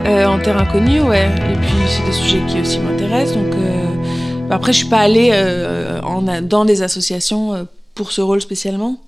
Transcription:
0, 0, Header, 1, 5, 480
1, 0, Start_track
1, 0, Key_signature, 4, "major"
1, 0, Tempo, 545455
1, 1479, Time_signature, 4, 2, 24, 8
1, 7780, End_track
2, 0, Start_track
2, 0, Title_t, "Analog synth pad"
2, 0, Program_c, 0, 89
2, 0, Note_on_c, 0, 71, 70
2, 0, Note_on_c, 0, 76, 62
2, 0, Note_on_c, 0, 80, 68
2, 0, Note_on_c, 0, 88, 74
2, 1447, Note_off_c, 0, 71, 0
2, 1464, Note_off_c, 0, 76, 0
2, 1464, Note_off_c, 0, 88, 0
2, 1465, Note_off_c, 0, 80, 0
2, 1481, Note_on_c, 0, 83, 77
2, 1482, Note_on_c, 0, 64, 65
2, 1483, Note_on_c, 0, 71, 65
2, 1485, Note_on_c, 0, 52, 73
2, 1485, Note_on_c, 0, 80, 63
2, 5669, Note_off_c, 0, 83, 0
2, 5670, Note_off_c, 0, 64, 0
2, 5671, Note_off_c, 0, 71, 0
2, 5673, Note_off_c, 0, 52, 0
2, 5673, Note_off_c, 0, 80, 0
2, 7780, End_track
3, 0, Start_track
3, 0, Title_t, "Clean electric guitar"
3, 0, Program_c, 1, 27
3, 0, Note_on_c, 1, 40, 73
3, 0, Note_on_c, 1, 56, 46
3, 0, Note_on_c, 1, 59, 50
3, 43, Note_on_c, 1, 64, 54
3, 276, Note_off_c, 1, 59, 0
3, 280, Note_on_c, 1, 59, 53
3, 518, Note_off_c, 1, 64, 0
3, 521, Note_on_c, 1, 64, 51
3, 755, Note_off_c, 1, 59, 0
3, 759, Note_on_c, 1, 59, 53
3, 997, Note_off_c, 1, 64, 0
3, 1000, Note_on_c, 1, 64, 53
3, 1236, Note_off_c, 1, 56, 0
3, 1239, Note_on_c, 1, 56, 43
3, 1420, Note_off_c, 1, 40, 0
3, 1431, Note_on_c, 1, 40, 64
3, 1472, Note_on_c, 1, 47, 67
3, 1503, Note_on_c, 1, 52, 69
3, 1530, Note_off_c, 1, 56, 0
3, 1533, Note_on_c, 1, 56, 76
3, 1557, Note_off_c, 1, 59, 0
3, 1561, Note_on_c, 1, 59, 70
3, 1584, Note_off_c, 1, 64, 0
3, 1587, Note_on_c, 1, 64, 76
3, 5654, Note_off_c, 1, 40, 0
3, 5695, Note_off_c, 1, 47, 0
3, 5726, Note_off_c, 1, 52, 0
3, 5756, Note_off_c, 1, 56, 0
3, 5784, Note_off_c, 1, 59, 0
3, 5810, Note_off_c, 1, 64, 0
3, 7780, End_track
4, 0, Start_track
4, 0, Title_t, "Picked electric bass"
4, 0, Program_c, 2, 34
4, 43, Note_on_c, 2, 40, 73
4, 252, Note_off_c, 2, 40, 0
4, 280, Note_on_c, 2, 40, 70
4, 491, Note_off_c, 2, 40, 0
4, 521, Note_on_c, 2, 40, 79
4, 731, Note_off_c, 2, 40, 0
4, 762, Note_on_c, 2, 44, 69
4, 972, Note_off_c, 2, 44, 0
4, 1003, Note_on_c, 2, 40, 69
4, 1212, Note_off_c, 2, 40, 0
4, 1241, Note_on_c, 2, 39, 72
4, 1451, Note_off_c, 2, 39, 0
4, 1483, Note_on_c, 2, 28, 73
4, 5670, Note_off_c, 2, 28, 0
4, 7780, End_track
5, 0, Start_track
5, 0, Title_t, "Drums"
5, 521, Note_on_c, 9, 36, 83
5, 521, Note_on_c, 9, 43, 54
5, 609, Note_off_c, 9, 36, 0
5, 609, Note_off_c, 9, 43, 0
5, 761, Note_on_c, 9, 36, 77
5, 849, Note_off_c, 9, 36, 0
5, 884, Note_on_c, 9, 43, 55
5, 972, Note_off_c, 9, 43, 0
5, 1002, Note_on_c, 9, 38, 37
5, 1090, Note_off_c, 9, 38, 0
5, 1122, Note_on_c, 9, 48, 46
5, 1210, Note_off_c, 9, 48, 0
5, 1243, Note_on_c, 9, 45, 66
5, 1331, Note_off_c, 9, 45, 0
5, 1363, Note_on_c, 9, 43, 65
5, 1451, Note_off_c, 9, 43, 0
5, 1481, Note_on_c, 9, 36, 84
5, 1483, Note_on_c, 9, 49, 66
5, 1569, Note_off_c, 9, 36, 0
5, 1571, Note_off_c, 9, 49, 0
5, 7780, End_track
0, 0, End_of_file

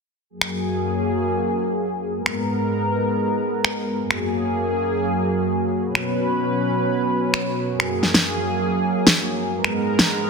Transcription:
0, 0, Header, 1, 3, 480
1, 0, Start_track
1, 0, Key_signature, 6, "major"
1, 0, Tempo, 461538
1, 310, Time_signature, 4, 2, 24, 8
1, 10710, End_track
2, 0, Start_track
2, 0, Title_t, "Analog synth pad"
2, 0, Program_c, 0, 89
2, 310, Note_on_c, 0, 42, 75
2, 310, Note_on_c, 0, 54, 67
2, 310, Note_on_c, 0, 58, 70
2, 310, Note_on_c, 0, 68, 85
2, 2211, Note_off_c, 0, 42, 0
2, 2211, Note_off_c, 0, 54, 0
2, 2211, Note_off_c, 0, 58, 0
2, 2211, Note_off_c, 0, 68, 0
2, 2230, Note_on_c, 0, 56, 69
2, 2231, Note_on_c, 0, 44, 75
2, 2231, Note_on_c, 0, 59, 71
2, 2231, Note_on_c, 0, 70, 86
2, 4131, Note_off_c, 0, 56, 0
2, 4131, Note_off_c, 0, 70, 0
2, 4132, Note_off_c, 0, 44, 0
2, 4132, Note_off_c, 0, 59, 0
2, 4149, Note_on_c, 0, 58, 70
2, 4149, Note_on_c, 0, 68, 86
2, 4150, Note_on_c, 0, 42, 78
2, 4150, Note_on_c, 0, 54, 72
2, 6051, Note_off_c, 0, 42, 0
2, 6051, Note_off_c, 0, 58, 0
2, 6051, Note_off_c, 0, 68, 0
2, 6071, Note_on_c, 0, 47, 77
2, 6071, Note_on_c, 0, 61, 68
2, 6072, Note_on_c, 0, 71, 83
2, 7972, Note_off_c, 0, 47, 0
2, 7972, Note_off_c, 0, 61, 0
2, 7972, Note_off_c, 0, 71, 0
2, 7992, Note_on_c, 0, 58, 69
2, 7992, Note_on_c, 0, 68, 87
2, 7993, Note_on_c, 0, 42, 77
2, 9868, Note_off_c, 0, 54, 0
2, 9892, Note_off_c, 0, 42, 0
2, 9892, Note_off_c, 0, 58, 0
2, 9892, Note_off_c, 0, 68, 0
2, 9909, Note_on_c, 0, 70, 85
2, 9910, Note_on_c, 0, 44, 80
2, 9910, Note_on_c, 0, 56, 72
2, 9910, Note_on_c, 0, 59, 73
2, 10710, Note_off_c, 0, 44, 0
2, 10710, Note_off_c, 0, 56, 0
2, 10710, Note_off_c, 0, 59, 0
2, 10710, Note_off_c, 0, 70, 0
2, 10710, End_track
3, 0, Start_track
3, 0, Title_t, "Drums"
3, 431, Note_on_c, 9, 26, 67
3, 535, Note_off_c, 9, 26, 0
3, 2351, Note_on_c, 9, 26, 67
3, 2455, Note_off_c, 9, 26, 0
3, 3791, Note_on_c, 9, 26, 58
3, 3895, Note_off_c, 9, 26, 0
3, 4270, Note_on_c, 9, 26, 71
3, 4374, Note_off_c, 9, 26, 0
3, 6190, Note_on_c, 9, 26, 75
3, 6294, Note_off_c, 9, 26, 0
3, 7631, Note_on_c, 9, 26, 63
3, 7735, Note_off_c, 9, 26, 0
3, 8111, Note_on_c, 9, 26, 74
3, 8215, Note_off_c, 9, 26, 0
3, 8350, Note_on_c, 9, 38, 31
3, 8454, Note_off_c, 9, 38, 0
3, 8470, Note_on_c, 9, 38, 102
3, 8574, Note_off_c, 9, 38, 0
3, 9429, Note_on_c, 9, 38, 101
3, 9533, Note_off_c, 9, 38, 0
3, 10030, Note_on_c, 9, 26, 70
3, 10134, Note_off_c, 9, 26, 0
3, 10388, Note_on_c, 9, 38, 102
3, 10492, Note_off_c, 9, 38, 0
3, 10710, End_track
0, 0, End_of_file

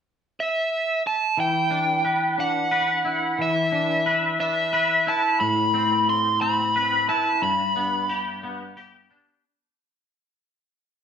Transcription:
0, 0, Header, 1, 3, 480
1, 0, Start_track
1, 0, Key_signature, 1, "minor"
1, 0, Tempo, 671141
1, 986, Time_signature, 6, 3, 24, 8
1, 7890, End_track
2, 0, Start_track
2, 0, Title_t, "Lead electric guitar"
2, 0, Program_c, 0, 29
2, 287, Note_on_c, 0, 76, 38
2, 728, Note_off_c, 0, 76, 0
2, 764, Note_on_c, 0, 81, 41
2, 999, Note_off_c, 0, 81, 0
2, 1002, Note_on_c, 0, 79, 38
2, 1685, Note_off_c, 0, 79, 0
2, 1717, Note_on_c, 0, 78, 41
2, 2442, Note_off_c, 0, 78, 0
2, 2445, Note_on_c, 0, 76, 42
2, 3141, Note_off_c, 0, 76, 0
2, 3149, Note_on_c, 0, 76, 48
2, 3637, Note_on_c, 0, 81, 48
2, 3642, Note_off_c, 0, 76, 0
2, 3855, Note_off_c, 0, 81, 0
2, 3864, Note_on_c, 0, 83, 52
2, 4356, Note_off_c, 0, 83, 0
2, 4359, Note_on_c, 0, 84, 56
2, 4577, Note_off_c, 0, 84, 0
2, 4587, Note_on_c, 0, 83, 54
2, 5068, Note_off_c, 0, 83, 0
2, 5071, Note_on_c, 0, 81, 55
2, 5312, Note_off_c, 0, 81, 0
2, 5315, Note_on_c, 0, 83, 51
2, 6244, Note_off_c, 0, 83, 0
2, 7890, End_track
3, 0, Start_track
3, 0, Title_t, "Clean electric guitar"
3, 0, Program_c, 1, 27
3, 982, Note_on_c, 1, 52, 34
3, 1221, Note_on_c, 1, 62, 31
3, 1464, Note_on_c, 1, 71, 33
3, 1693, Note_off_c, 1, 62, 0
3, 1701, Note_on_c, 1, 62, 35
3, 1938, Note_off_c, 1, 71, 0
3, 1941, Note_on_c, 1, 71, 38
3, 2179, Note_on_c, 1, 64, 33
3, 2418, Note_off_c, 1, 52, 0
3, 2421, Note_on_c, 1, 52, 37
3, 2653, Note_off_c, 1, 62, 0
3, 2661, Note_on_c, 1, 62, 33
3, 2901, Note_off_c, 1, 71, 0
3, 2904, Note_on_c, 1, 71, 35
3, 3135, Note_off_c, 1, 62, 0
3, 3144, Note_on_c, 1, 62, 36
3, 3379, Note_off_c, 1, 71, 0
3, 3382, Note_on_c, 1, 71, 38
3, 3383, Note_off_c, 1, 64, 0
3, 3624, Note_off_c, 1, 52, 0
3, 3626, Note_on_c, 1, 64, 37
3, 3865, Note_off_c, 1, 62, 0
3, 3866, Note_off_c, 1, 64, 0
3, 3866, Note_on_c, 1, 45, 40
3, 3887, Note_off_c, 1, 71, 0
3, 4104, Note_on_c, 1, 60, 38
3, 4579, Note_off_c, 1, 60, 0
3, 4588, Note_on_c, 1, 60, 37
3, 4833, Note_on_c, 1, 71, 39
3, 5067, Note_off_c, 1, 45, 0
3, 5070, Note_on_c, 1, 64, 38
3, 5307, Note_on_c, 1, 43, 41
3, 5308, Note_off_c, 1, 60, 0
3, 5309, Note_off_c, 1, 64, 0
3, 5550, Note_on_c, 1, 59, 37
3, 5786, Note_off_c, 1, 71, 0
3, 5789, Note_on_c, 1, 67, 38
3, 6023, Note_off_c, 1, 59, 0
3, 6032, Note_on_c, 1, 59, 40
3, 6263, Note_off_c, 1, 67, 0
3, 6272, Note_on_c, 1, 67, 45
3, 6508, Note_off_c, 1, 43, 0
3, 6512, Note_on_c, 1, 62, 40
3, 6751, Note_off_c, 1, 59, 0
3, 6751, Note_off_c, 1, 62, 0
3, 6751, Note_off_c, 1, 67, 0
3, 7890, End_track
0, 0, End_of_file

